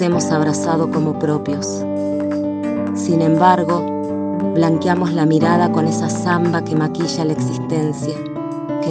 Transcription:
0.12 1.46 G2 soft
0.12 5.39 D3 soft
0.12 0.82 B3 soft
0.12 0.47 D4 soft
0.12 1.14 G4 soft
0.48 1.79 D4 soft
0.82 2.74 B3 soft
1.14 2.12 G4 soft
1.47 2.74 G2 soft
1.80 2.42 D4 soft
2.12 2.74 A4 soft
2.44 2.73 D4 soft
2.76 4.07 G2 medium
3.11 4.41 D4 soft
3.77 5.36 A4 soft
4.09 4.74 G2 medium
4.43 5.36 D4 soft
4.74 5.05 F#2 soft
5.06 5.39 G2 soft
5.40 6.71 A2 medium
5.40 7.98 E3 soft
5.40 6.04 G3 medium
5.40 5.72 C#4 medium
5.40 6.36 G4 medium
5.73 7.02 C#4 soft
6.05 8.02 G3 soft
6.37 7.97 G4 soft
6.71 8.02 E2 soft
7.04 7.98 C#4 soft
7.36 7.69 B2 soft
7.69 8.02 C#3 soft
8.02 8.88 D3 medium
8.36 8.88 E4 soft
8.69 8.88 D4 soft

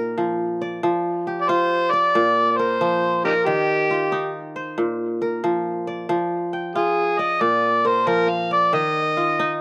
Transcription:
0.00 0.89 A#2 medium
0.00 0.48 D#4 medium
0.00 1.23 A#4 medium
0.00 0.49 C5 medium
0.18 0.82 F3 medium
0.62 1.72 D5 medium
0.83 2.20 F3 medium
1.27 2.68 G4 medium
1.41 1.51 D5 medium
1.49 3.00 F4 medium
1.49 1.93 C5 loud
1.91 2.51 D5 loud
1.91 3.04 D5 medium
2.15 3.52 A#2 medium
2.51 2.58 D5 medium
2.57 3.87 A#4 medium
2.57 3.24 C5 medium
2.81 3.52 F3 medium
3.25 3.34 D#4 medium
3.25 3.31 G4 medium
3.25 3.48 A#4 medium
3.25 4.18 D5 medium
3.46 4.83 D#3 medium
3.46 4.34 G4 medium
3.91 5.42 F4 medium
4.12 5.74 D#4 medium
4.56 5.75 C5 medium
4.78 6.15 A#2 medium
5.22 6.49 A#4 medium
5.44 6.08 F3 medium
5.87 6.98 D5 medium
6.09 7.47 F3 medium
6.53 7.46 G5 medium
6.75 8.27 F4 medium
6.75 7.21 G#4 medium
7.19 8.30 D5 medium
7.19 7.43 D#5 medium
7.41 8.78 A#2 medium
7.41 7.88 D5 medium
7.85 9.12 A#4 medium
7.85 8.09 C5 medium
8.07 8.78 F3 medium
8.07 8.31 A#4 medium
8.30 8.51 F5 medium
8.51 9.45 D5 medium
8.51 8.73 D5 medium
8.73 9.61 D#3 medium
8.73 9.58 D#5 medium
9.17 9.61 F4 medium
9.39 9.61 D#4 medium

